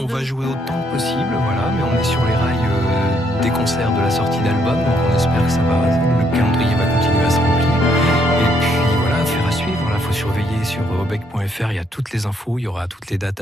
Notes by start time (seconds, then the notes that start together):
0.42 E1 E2 B3 E4 B4 E5 G5 B5 F#6
0.92 E2
1.41 E3 E6
1.90 E2 E5 B5
2.40 E3 A5
2.90 E3
2.99 F6
3.38 E1 E2 E3 B3 E4 B4 E5 G5
3.88 E2
4.37 E3
4.86 E2
5.34 E3
5.83 E3 E5
6.32 E1 E2 D4 A4 D5 F5 A5
6.82 E2
7.32 E3
7.81 E2 C6
8.31 E3 D5 B5
8.81 E3
9.29 E1 E2 D4 A4 D5 F5 B5
9.79 E2
10.27 E3 A5
10.76 E2
11.26 E3
11.75 E3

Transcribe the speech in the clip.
on de... va jouer autant que possible, voilà, mais on est sur les rails euh, des concerts de la sortie d'album, donc on espère que ça va, le calendrier va continuer à se remplir. Ouais. Et puis voilà, affaire à suivre. Là, faut surveiller sur obec.fr. Il y a toutes les infos, il y aura toutes les dates